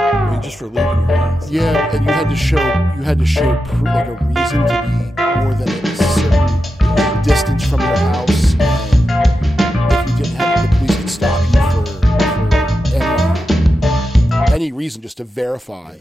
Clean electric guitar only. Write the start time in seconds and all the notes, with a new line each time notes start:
Already playing: F5
0.10 muted clean electric guitar stroke
0.27 muted clean electric guitar stroke
0.44 muted clean electric guitar stroke
0.60 muted clean electric guitar stroke
0.76 G#4 C5 D5
0.93 muted clean electric guitar stroke
1.08 D#4 A4 D5
1.25 muted clean electric guitar stroke
1.42 muted clean electric guitar stroke
1.58 D#4 A4 D#5
1.74 D#4 A4 D5
1.89 muted clean electric guitar stroke
2.06 D#4 A4 D5
2.23 muted clean electric guitar stroke
2.40 muted clean electric guitar stroke
2.56 D#4 A4 D5
2.72 muted clean electric guitar stroke
2.88 muted clean electric guitar stroke
3.20 muted clean electric guitar stroke
3.36 D#4 A4 D5
3.52 muted clean electric guitar stroke
3.70 muted clean electric guitar stroke
3.86 G#4 C5 F5
4.02 muted clean electric guitar stroke
4.18 muted clean electric guitar stroke
4.36 muted clean electric guitar stroke
4.50 G#4 C5 D5
4.68 muted clean electric guitar stroke
4.84 muted clean electric guitar stroke
5.00 muted clean electric guitar stroke
5.17 G#4 C5 F5
5.33 muted clean electric guitar stroke
5.50 muted clean electric guitar stroke
5.67 muted clean electric guitar stroke
5.83 muted clean electric guitar stroke
5.99 G#4 C5 D5
6.16 muted clean electric guitar stroke
6.31 D#4 A4 D5
6.47 muted clean electric guitar stroke
6.64 muted clean electric guitar stroke
6.80 D#4 A4 D#5
6.95 D#4 A4 D5
7.13 muted clean electric guitar stroke
7.28 D#4 A4 D5
7.45 muted clean electric guitar stroke
7.62 muted clean electric guitar stroke
7.78 D#4 A4 D5
7.95 muted clean electric guitar stroke
8.11 muted clean electric guitar stroke
8.44 muted clean electric guitar stroke
8.59 D#4 A4 D5
8.77 muted clean electric guitar stroke
8.92 muted clean electric guitar stroke
9.09 G#4 C5 F5
9.25 muted clean electric guitar stroke
9.42 muted clean electric guitar stroke
9.59 muted clean electric guitar stroke
9.75 G#4 C5 D5
9.91 muted clean electric guitar stroke
10.07 muted clean electric guitar stroke
10.23 muted clean electric guitar stroke
10.40 G#4 C5 F5
10.57 muted clean electric guitar stroke
10.73 muted clean electric guitar stroke
10.89 muted clean electric guitar stroke
11.06 muted clean electric guitar stroke
11.21 G#4 C5 D5
11.38 muted clean electric guitar stroke
11.54 D#4 A4 D5
11.71 muted clean electric guitar stroke
11.87 muted clean electric guitar stroke
12.02 D#4 A4 D#5
12.18 D#4 A4 D5
12.35 muted clean electric guitar stroke
12.51 D#4 A4 D5
12.68 muted clean electric guitar stroke
12.84 muted clean electric guitar stroke
13.01 D#4 A4 D5
13.17 muted clean electric guitar stroke
13.34 muted clean electric guitar stroke
13.66 muted clean electric guitar stroke
13.82 D#4 A4 D5
13.99 muted clean electric guitar stroke
14.15 muted clean electric guitar stroke
14.31 G#4 C5 F5
14.47 muted clean electric guitar stroke